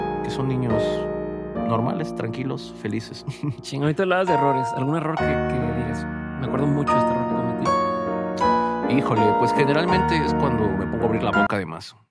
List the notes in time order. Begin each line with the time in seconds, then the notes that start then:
Already playing: B1 D#3 G#3 G#4 D#5 F5 F#5 G#5
0.70 B1 D#3 G#3 G#4 D#5
1.55 A#1 F3 A#3 F4 D5
4.27 A#4 F5 A#5
5.17 D#2 F#4 D#5 F#5
5.61 F#3 A#3 D#4
6.46 F#3 A#3 D#4
6.87 A#2 D#5 A#5 D#6
7.30 F#3 A#3 D#4
7.65 C#5 C#6
8.06 F#3 A#3 D#4
8.41 A#1 B4 G#5 B5
8.82 G#3 A#3 D4
9.16 A#4 F5 A#5
9.55 G#3 A#3 D4
9.88 D#2 A#4 F#5 A#5
10.26 F#3 A#3 D#4
10.99 F#3 A#3 D#4
11.33 G#2 F5 B5 F6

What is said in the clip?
que son niños normales, tranquilos, felices. Chingón, ahorita hablabas de errores. ¿Algún error que, que digas? Me acuerdo mucho de este error que cometí. Híjole, pues generalmente es cuando me pongo a abrir la boca de más.